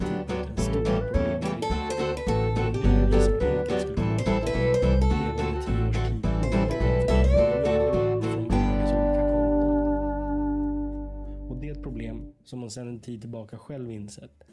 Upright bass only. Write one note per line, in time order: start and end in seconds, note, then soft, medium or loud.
0.00 0.46 D2 medium
0.57 1.03 A1 medium
1.14 1.59 E2 medium
1.70 2.15 D2 medium
2.27 2.72 A1 medium
2.83 3.29 G1 medium
3.41 3.86 D2 medium
3.97 4.20 A1 medium
4.26 4.50 A1 medium
4.55 4.78 B1 medium
4.82 5.06 C2 medium
5.11 5.56 D2 medium
5.68 6.13 A1 medium
6.24 6.69 A1 medium
6.80 7.04 B1 medium
7.08 7.32 C2 medium
7.36 7.82 D2 medium
7.93 8.38 A1 medium
8.50 12.22 G1 medium